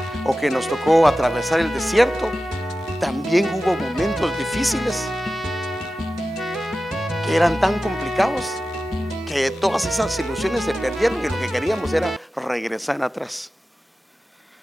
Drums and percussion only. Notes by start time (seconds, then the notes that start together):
0.14 high conga, short guiro, maracas
0.32 short guiro, maracas
0.50 high conga, long guiro, claves, maracas
0.69 high conga, maracas
0.87 high conga, short guiro, maracas
1.05 low conga, short guiro, claves, maracas
1.23 high conga, long guiro, maracas
1.42 high conga, maracas
1.60 high conga, short guiro, claves, maracas
1.78 high conga, short guiro, maracas
1.97 high conga, long guiro, maracas
2.15 high conga, maracas
2.33 high conga, short guiro, claves, maracas
2.51 high conga, short guiro, maracas
2.70 high conga, long guiro, maracas
2.88 high conga, claves, maracas
3.06 high conga, short guiro, maracas
3.25 high conga, short guiro, maracas
3.43 high conga, long guiro, claves, maracas
3.61 high conga, maracas
3.80 high conga, short guiro, maracas
3.98 low conga, short guiro, claves, maracas
4.16 high conga, low conga, long guiro, maracas
4.35 high conga, maracas
4.53 high conga, short guiro, claves, maracas
4.71 high conga, short guiro, maracas
4.89 high conga, long guiro, maracas
5.08 high conga, maracas
5.26 high conga, short guiro, claves, maracas
5.44 high conga, short guiro, maracas
5.63 high conga, long guiro, maracas
5.81 high conga, claves, maracas
5.99 high conga, short guiro, maracas
6.18 high conga, short guiro, maracas
6.36 high conga, long guiro, claves, maracas
6.54 high conga, maracas
6.73 high conga, short guiro, maracas
6.91 low conga, short guiro, claves, maracas
7.09 high conga, low conga, long guiro, maracas
7.28 high conga, maracas
7.46 high conga, short guiro, claves, maracas
7.64 high conga, short guiro, maracas
7.82 high conga, long guiro, maracas
8.01 high conga, maracas
8.19 high conga, short guiro, claves, maracas
8.37 high conga, short guiro, maracas
8.55 high conga, long guiro, maracas
8.74 high conga, claves, maracas
8.92 high conga, short guiro, maracas
9.10 short guiro, maracas
9.28 high conga, long guiro, claves, maracas
9.47 high conga, maracas
9.65 high conga, short guiro, maracas
9.83 low conga, short guiro, claves, maracas
10.02 high conga, low conga, long guiro, maracas
10.20 high conga, maracas
10.38 high conga, short guiro, claves, maracas
10.57 high conga, short guiro, maracas
10.75 high conga, long guiro, maracas
10.93 high conga, maracas
11.11 high conga, short guiro, claves, maracas
11.30 high conga, short guiro, maracas
11.48 high conga, long guiro, maracas
11.66 high conga, claves, maracas
11.84 high conga, short guiro, maracas
12.02 short guiro, maracas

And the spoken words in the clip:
o que nos tocó atravesar el desierto, también hubo momentos difíciles que eran tan complicados que todas esas ilusiones se perdieron y lo que queríamos era regresar atrás.